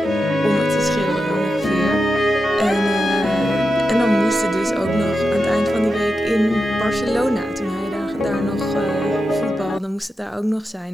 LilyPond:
<<
  \new Staff \with { instrumentName = "Violin" } { \time 3/4 \key cis \minor \tempo 4 = 111 cis''2 b'8 cis''8 | dis''2 gis''4 | e''2~ e''8 r8 | cis''2 dis''4 |
dis''4 cis''4 r4 | r4 gis'8 a'8 gis'8 fis'8 | }
  \new Staff \with { instrumentName = "Synth pluck" } { \time 3/4 \key cis \minor r2. | r2. | r2. | r2. |
r2. | cis'16 dis''16 r16 cis'16 gis'16 cis''16 cis'16 gis'16 gis'16 cis'16 r16 gis'16 | }
  \new Staff \with { instrumentName = "Viola" } { \time 3/4 \key cis \minor b'2. | gis'2. | b'2. | gis'2.~ |
gis'2~ gis'8 r8 | gis'2. | }
  \new Staff \with { instrumentName = "Cello" } { \time 3/4 \key cis \minor dis'8 cis'8 b4 dis'4 | cis'8 dis'8 gis'8 fis'8 e'8 dis'8 | cis'8 e'2~ e'8 | e'8 gis'8 fis'8 e'8 gis'4 |
gis'4 a'8 gis'8 fis'8 e'8 | dis2. | }
  \new Staff \with { instrumentName = "Felt piano" } { \time 3/4 \key cis \minor << { r2. | r2. | r2. | r2. |
r2. | b'4 cis''4 dis''4 | } \\ { \tuplet 3/2 { gis,8 dis8 dis'8 gis'8 b'8 gis'8 b'8 gis'8 dis'8 } | \tuplet 3/2 { cis,8 gis,8 cis'8 gis'8 cis''8 gis'8 cis''8 gis'8 cis'8 } | \tuplet 3/2 { cis,8 cis8 b8 e'8 a'8 e'8 a'8 e'8 b8 } | \tuplet 3/2 { e,8 b,8 b8 e'8 gis'8 e'8 gis'8 e'8 b8 } |
\tuplet 3/2 { cis,8 gis,8 cis'8 e'8 gis'8 e'8 gis'8 e'8 cis'8 } | \tuplet 3/2 { cis,8 gis,8 cis'8 gis'8 cis''8 dis''8 cis''8 gis'8 dis'8 } | } >> }
>>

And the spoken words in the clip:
om het te schilderen ongeveer. En, uh, en dan moest het dus ook nog aan het eind van die week in Barcelona. Toen hij daar, daar nog uh, voetbalde, moest het daar ook nog zijn.